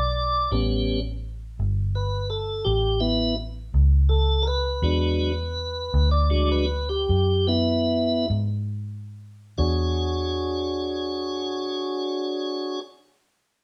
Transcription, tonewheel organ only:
0, 0, Header, 1, 2, 480
1, 0, Start_track
1, 0, Tempo, 715990
1, 355, Time_signature, 12, 3, 24, 8
1, 3236, Tempo, 755668
1, 4676, Tempo, 814111
1, 5636, Tempo, 882353
1, 8311, End_track
2, 0, Start_track
2, 0, Title_t, "Tonewheel organ"
2, 0, Program_c, 0, 16
2, 0, Note_on_c, 0, 74, 104
2, 339, Note_off_c, 0, 74, 0
2, 346, Note_on_c, 0, 55, 56
2, 349, Note_on_c, 0, 59, 49
2, 354, Note_on_c, 0, 61, 60
2, 669, Note_off_c, 0, 55, 0
2, 671, Note_off_c, 0, 59, 0
2, 673, Note_off_c, 0, 61, 0
2, 1309, Note_on_c, 0, 71, 82
2, 1541, Note_on_c, 0, 69, 90
2, 1543, Note_off_c, 0, 71, 0
2, 1775, Note_on_c, 0, 67, 87
2, 1779, Note_off_c, 0, 69, 0
2, 2013, Note_on_c, 0, 64, 94
2, 2014, Note_on_c, 0, 59, 83
2, 2015, Note_off_c, 0, 67, 0
2, 2245, Note_off_c, 0, 59, 0
2, 2255, Note_off_c, 0, 64, 0
2, 2743, Note_on_c, 0, 69, 90
2, 2967, Note_on_c, 0, 70, 70
2, 2982, Note_off_c, 0, 69, 0
2, 2995, Note_off_c, 0, 70, 0
2, 3000, Note_on_c, 0, 71, 108
2, 3237, Note_on_c, 0, 54, 57
2, 3242, Note_on_c, 0, 56, 52
2, 3245, Note_on_c, 0, 62, 58
2, 3547, Note_off_c, 0, 54, 0
2, 3550, Note_off_c, 0, 56, 0
2, 3552, Note_off_c, 0, 62, 0
2, 4041, Note_off_c, 0, 71, 0
2, 4053, Note_on_c, 0, 74, 84
2, 4172, Note_on_c, 0, 54, 46
2, 4173, Note_on_c, 0, 62, 53
2, 4175, Note_on_c, 0, 56, 41
2, 4294, Note_off_c, 0, 74, 0
2, 4309, Note_on_c, 0, 71, 89
2, 4398, Note_off_c, 0, 54, 0
2, 4398, Note_off_c, 0, 62, 0
2, 4399, Note_off_c, 0, 56, 0
2, 4546, Note_off_c, 0, 71, 0
2, 4548, Note_on_c, 0, 67, 84
2, 4898, Note_off_c, 0, 67, 0
2, 4900, Note_on_c, 0, 59, 87
2, 4907, Note_on_c, 0, 64, 96
2, 5362, Note_off_c, 0, 59, 0
2, 5374, Note_off_c, 0, 64, 0
2, 6101, Note_on_c, 0, 62, 66
2, 6101, Note_on_c, 0, 66, 66
2, 6104, Note_on_c, 0, 68, 65
2, 6106, Note_on_c, 0, 73, 66
2, 7851, Note_off_c, 0, 62, 0
2, 7851, Note_off_c, 0, 66, 0
2, 7854, Note_off_c, 0, 68, 0
2, 7855, Note_off_c, 0, 73, 0
2, 8311, End_track
0, 0, End_of_file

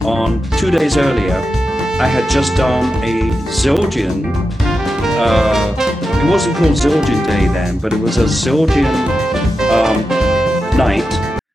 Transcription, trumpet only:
0, 0, Header, 1, 2, 480
1, 0, Start_track
1, 0, Key_signature, -2, "minor"
1, 0, Tempo, 510638
1, 478, Time_signature, 4, 2, 24, 8
1, 10708, End_track
2, 0, Start_track
2, 0, Title_t, "Trumpet"
2, 0, Program_c, 0, 56
2, 490, Note_on_c, 0, 69, 102
2, 548, Note_off_c, 0, 69, 0
2, 629, Note_on_c, 0, 67, 83
2, 845, Note_off_c, 0, 67, 0
2, 872, Note_on_c, 0, 65, 98
2, 1226, Note_on_c, 0, 69, 111
2, 1240, Note_off_c, 0, 65, 0
2, 3858, Note_off_c, 0, 69, 0
2, 4363, Note_on_c, 0, 65, 93
2, 4470, Note_off_c, 0, 65, 0
2, 4494, Note_on_c, 0, 67, 95
2, 4701, Note_off_c, 0, 67, 0
2, 4725, Note_on_c, 0, 70, 104
2, 4972, Note_on_c, 0, 72, 99
2, 4986, Note_off_c, 0, 70, 0
2, 5196, Note_off_c, 0, 72, 0
2, 5203, Note_on_c, 0, 70, 103
2, 5306, Note_off_c, 0, 70, 0
2, 5445, Note_on_c, 0, 72, 99
2, 5547, Note_off_c, 0, 72, 0
2, 5689, Note_on_c, 0, 70, 100
2, 6121, Note_off_c, 0, 70, 0
2, 6154, Note_on_c, 0, 67, 77
2, 6259, Note_off_c, 0, 67, 0
2, 6389, Note_on_c, 0, 65, 86
2, 6483, Note_off_c, 0, 65, 0
2, 6488, Note_on_c, 0, 67, 93
2, 7168, Note_off_c, 0, 67, 0
2, 8173, Note_on_c, 0, 67, 106
2, 8292, Note_off_c, 0, 67, 0
2, 8298, Note_on_c, 0, 69, 99
2, 8520, Note_off_c, 0, 69, 0
2, 8535, Note_on_c, 0, 72, 97
2, 8758, Note_off_c, 0, 72, 0
2, 8778, Note_on_c, 0, 74, 93
2, 8885, Note_off_c, 0, 74, 0
2, 9013, Note_on_c, 0, 72, 109
2, 9236, Note_off_c, 0, 72, 0
2, 9247, Note_on_c, 0, 74, 97
2, 9356, Note_off_c, 0, 74, 0
2, 9498, Note_on_c, 0, 72, 115
2, 9941, Note_off_c, 0, 72, 0
2, 9975, Note_on_c, 0, 69, 84
2, 10211, Note_on_c, 0, 67, 79
2, 10225, Note_off_c, 0, 69, 0
2, 10316, Note_off_c, 0, 67, 0
2, 10325, Note_on_c, 0, 69, 94
2, 10708, Note_off_c, 0, 69, 0
2, 10708, End_track
0, 0, End_of_file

